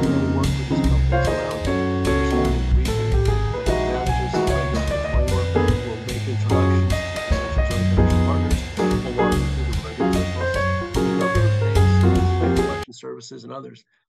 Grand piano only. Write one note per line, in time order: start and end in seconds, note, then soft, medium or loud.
0.00 0.41 C#3 medium
0.00 0.41 F3 medium
0.00 0.41 C4 medium
0.00 0.41 D#4 medium
0.06 0.42 A#3 medium
0.06 0.42 A#4 medium
0.70 0.83 C#3 medium
0.70 0.83 F3 medium
0.70 0.83 C4 medium
0.70 0.83 D#4 medium
1.12 1.25 F4 medium
1.12 1.25 C5 medium
1.12 1.25 C#5 medium
1.12 1.25 F5 medium
1.27 1.63 D#4 medium
1.27 1.63 G#4 medium
1.27 1.63 C5 medium
1.27 1.63 D#5 medium
1.67 2.03 C#4 medium
1.67 2.04 F#4 medium
1.67 2.03 A4 soft
1.67 2.03 C#5 medium
2.07 2.44 C#4 medium
2.07 2.31 F#4 medium
2.07 2.44 A4 medium
2.07 2.43 C#5 medium
2.31 2.44 D#3 medium
2.31 2.44 A3 medium
2.31 2.44 B3 medium
2.31 2.45 F#4 medium
2.88 3.12 A4 medium
3.13 3.26 G4 medium
3.28 3.53 G#4 medium
3.54 3.67 B4 medium
3.66 3.90 E3 medium
3.66 3.91 G#3 medium
3.66 3.90 D#4 medium
3.66 3.91 F#4 medium
3.66 3.93 D#5 medium
3.95 4.07 F#5 medium
4.09 4.33 G#5 medium
4.33 4.46 E3 medium
4.33 4.46 G#3 medium
4.33 4.46 D#4 medium
4.33 4.46 F#4 medium
4.33 4.48 E5 medium
4.50 4.74 C#5 medium
4.76 4.89 D#5 medium
4.91 5.02 D5 medium
5.04 5.16 D#5 medium
5.18 5.30 D5 medium
5.31 5.55 B4 medium
5.54 5.67 D3 medium
5.54 5.67 A#3 medium
5.54 5.67 B3 medium
5.54 5.68 G#4 medium
5.54 6.06 B4 medium
6.50 6.73 F#3 medium
6.50 6.74 C#4 medium
6.50 6.74 F4 medium
6.50 6.74 G#4 medium
6.50 6.88 C#5 medium
6.92 7.15 D#5 medium
7.16 7.30 D#5 medium
7.32 7.56 C#5 medium
7.58 7.95 D#5 medium
7.97 8.49 F3 medium
7.97 8.49 B3 medium
7.97 8.49 D#4 medium
7.97 8.49 G#4 medium
8.79 8.91 F#3 medium
8.79 8.91 A#3 medium
8.79 8.91 D4 medium
8.79 8.91 G#4 medium
9.18 9.31 F#3 medium
9.18 9.31 A#3 medium
9.18 9.31 D4 medium
9.18 9.31 G#4 medium
10.00 10.12 F#3 medium
10.00 10.12 C#4 medium
10.00 10.12 F4 medium
10.00 10.13 G#4 medium
10.00 10.14 F5 medium
10.15 10.40 D#5 medium
10.41 10.54 C5 medium
10.56 10.80 C#5 medium
10.81 10.94 F4 soft
10.95 11.19 F#3 medium
10.95 11.19 C#4 medium
10.95 11.19 F4 soft
10.95 11.19 G#4 medium
10.95 11.21 A#4 medium
11.21 11.35 C#5 medium
11.36 11.61 C5 medium
11.61 11.75 A#4 medium
11.76 12.01 G#4 medium
12.03 12.15 F3 medium
12.03 12.15 A#3 medium
12.03 12.15 C4 medium
12.03 12.16 F4 medium
12.03 12.16 F#4 medium
12.18 12.43 F#4 medium
12.42 12.55 F3 medium
12.42 12.55 A#3 medium
12.42 12.55 C4 medium
12.42 12.55 F4 medium
12.42 12.57 G4 medium
12.59 12.83 G#4 medium